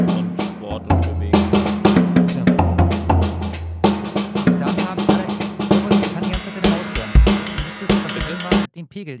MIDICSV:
0, 0, Header, 1, 2, 480
1, 0, Start_track
1, 0, Tempo, 312663
1, 112, Time_signature, 4, 2, 24, 8
1, 13287, End_track
2, 0, Start_track
2, 0, Title_t, "Drums"
2, 115, Note_on_c, 9, 38, 57
2, 268, Note_off_c, 9, 38, 0
2, 594, Note_on_c, 9, 44, 61
2, 596, Note_on_c, 9, 38, 52
2, 748, Note_off_c, 9, 44, 0
2, 749, Note_off_c, 9, 38, 0
2, 1078, Note_on_c, 9, 43, 37
2, 1232, Note_off_c, 9, 43, 0
2, 1382, Note_on_c, 9, 43, 106
2, 1536, Note_off_c, 9, 43, 0
2, 1564, Note_on_c, 9, 44, 61
2, 1717, Note_off_c, 9, 44, 0
2, 2047, Note_on_c, 9, 38, 104
2, 2200, Note_off_c, 9, 38, 0
2, 2348, Note_on_c, 9, 38, 102
2, 2502, Note_off_c, 9, 38, 0
2, 2533, Note_on_c, 9, 44, 60
2, 2535, Note_on_c, 9, 38, 54
2, 2687, Note_off_c, 9, 44, 0
2, 2688, Note_off_c, 9, 38, 0
2, 2838, Note_on_c, 9, 38, 110
2, 2991, Note_off_c, 9, 38, 0
2, 3012, Note_on_c, 9, 48, 100
2, 3166, Note_off_c, 9, 48, 0
2, 3317, Note_on_c, 9, 48, 102
2, 3471, Note_off_c, 9, 48, 0
2, 3497, Note_on_c, 9, 44, 66
2, 3499, Note_on_c, 9, 48, 38
2, 3651, Note_off_c, 9, 44, 0
2, 3652, Note_off_c, 9, 48, 0
2, 3791, Note_on_c, 9, 48, 99
2, 3945, Note_off_c, 9, 48, 0
2, 3970, Note_on_c, 9, 43, 112
2, 4123, Note_off_c, 9, 43, 0
2, 4273, Note_on_c, 9, 43, 104
2, 4427, Note_off_c, 9, 43, 0
2, 4456, Note_on_c, 9, 44, 66
2, 4458, Note_on_c, 9, 38, 50
2, 4610, Note_off_c, 9, 44, 0
2, 4611, Note_off_c, 9, 38, 0
2, 4750, Note_on_c, 9, 43, 108
2, 4904, Note_off_c, 9, 43, 0
2, 4930, Note_on_c, 9, 38, 55
2, 5084, Note_off_c, 9, 38, 0
2, 5236, Note_on_c, 9, 38, 37
2, 5390, Note_off_c, 9, 38, 0
2, 5414, Note_on_c, 9, 44, 64
2, 5567, Note_off_c, 9, 44, 0
2, 5893, Note_on_c, 9, 38, 103
2, 6047, Note_off_c, 9, 38, 0
2, 6194, Note_on_c, 9, 38, 36
2, 6348, Note_off_c, 9, 38, 0
2, 6377, Note_on_c, 9, 44, 62
2, 6378, Note_on_c, 9, 38, 64
2, 6530, Note_off_c, 9, 44, 0
2, 6532, Note_off_c, 9, 38, 0
2, 6680, Note_on_c, 9, 38, 61
2, 6834, Note_off_c, 9, 38, 0
2, 6859, Note_on_c, 9, 48, 95
2, 7012, Note_off_c, 9, 48, 0
2, 7159, Note_on_c, 9, 38, 58
2, 7312, Note_off_c, 9, 38, 0
2, 7331, Note_on_c, 9, 44, 67
2, 7333, Note_on_c, 9, 38, 55
2, 7485, Note_off_c, 9, 44, 0
2, 7487, Note_off_c, 9, 38, 0
2, 7637, Note_on_c, 9, 38, 53
2, 7791, Note_off_c, 9, 38, 0
2, 7810, Note_on_c, 9, 38, 112
2, 7964, Note_off_c, 9, 38, 0
2, 8110, Note_on_c, 9, 38, 46
2, 8264, Note_off_c, 9, 38, 0
2, 8289, Note_on_c, 9, 44, 68
2, 8291, Note_on_c, 9, 38, 46
2, 8443, Note_off_c, 9, 44, 0
2, 8444, Note_off_c, 9, 38, 0
2, 8588, Note_on_c, 9, 38, 50
2, 8742, Note_off_c, 9, 38, 0
2, 8762, Note_on_c, 9, 38, 116
2, 8915, Note_off_c, 9, 38, 0
2, 9068, Note_on_c, 9, 38, 99
2, 9221, Note_off_c, 9, 38, 0
2, 9243, Note_on_c, 9, 44, 67
2, 9244, Note_on_c, 9, 38, 58
2, 9396, Note_off_c, 9, 44, 0
2, 9398, Note_off_c, 9, 38, 0
2, 9544, Note_on_c, 9, 38, 50
2, 9698, Note_off_c, 9, 38, 0
2, 9720, Note_on_c, 9, 51, 72
2, 9723, Note_on_c, 9, 36, 27
2, 9874, Note_off_c, 9, 51, 0
2, 9877, Note_off_c, 9, 36, 0
2, 10194, Note_on_c, 9, 44, 67
2, 10194, Note_on_c, 9, 51, 92
2, 10196, Note_on_c, 9, 38, 84
2, 10200, Note_on_c, 9, 36, 24
2, 10348, Note_off_c, 9, 44, 0
2, 10348, Note_off_c, 9, 51, 0
2, 10349, Note_off_c, 9, 38, 0
2, 10354, Note_off_c, 9, 36, 0
2, 10673, Note_on_c, 9, 51, 77
2, 10678, Note_on_c, 9, 36, 26
2, 10827, Note_off_c, 9, 51, 0
2, 10831, Note_off_c, 9, 36, 0
2, 10980, Note_on_c, 9, 36, 77
2, 11134, Note_off_c, 9, 36, 0
2, 11153, Note_on_c, 9, 44, 58
2, 11153, Note_on_c, 9, 51, 89
2, 11154, Note_on_c, 9, 38, 90
2, 11158, Note_on_c, 9, 36, 24
2, 11306, Note_off_c, 9, 44, 0
2, 11306, Note_off_c, 9, 51, 0
2, 11308, Note_off_c, 9, 38, 0
2, 11312, Note_off_c, 9, 36, 0
2, 11459, Note_on_c, 9, 51, 51
2, 11613, Note_off_c, 9, 51, 0
2, 11634, Note_on_c, 9, 51, 69
2, 11637, Note_on_c, 9, 36, 26
2, 11788, Note_off_c, 9, 51, 0
2, 11791, Note_off_c, 9, 36, 0
2, 12117, Note_on_c, 9, 44, 63
2, 12117, Note_on_c, 9, 51, 81
2, 12118, Note_on_c, 9, 36, 20
2, 12119, Note_on_c, 9, 38, 84
2, 12271, Note_off_c, 9, 36, 0
2, 12271, Note_off_c, 9, 44, 0
2, 12271, Note_off_c, 9, 51, 0
2, 12272, Note_off_c, 9, 38, 0
2, 12417, Note_on_c, 9, 51, 61
2, 12571, Note_off_c, 9, 51, 0
2, 12593, Note_on_c, 9, 51, 66
2, 12596, Note_on_c, 9, 36, 24
2, 12746, Note_off_c, 9, 51, 0
2, 12749, Note_off_c, 9, 36, 0
2, 12895, Note_on_c, 9, 51, 51
2, 13049, Note_off_c, 9, 51, 0
2, 13070, Note_on_c, 9, 44, 76
2, 13070, Note_on_c, 9, 51, 80
2, 13071, Note_on_c, 9, 38, 88
2, 13075, Note_on_c, 9, 36, 20
2, 13223, Note_off_c, 9, 44, 0
2, 13223, Note_off_c, 9, 51, 0
2, 13225, Note_off_c, 9, 38, 0
2, 13229, Note_off_c, 9, 36, 0
2, 13287, End_track
0, 0, End_of_file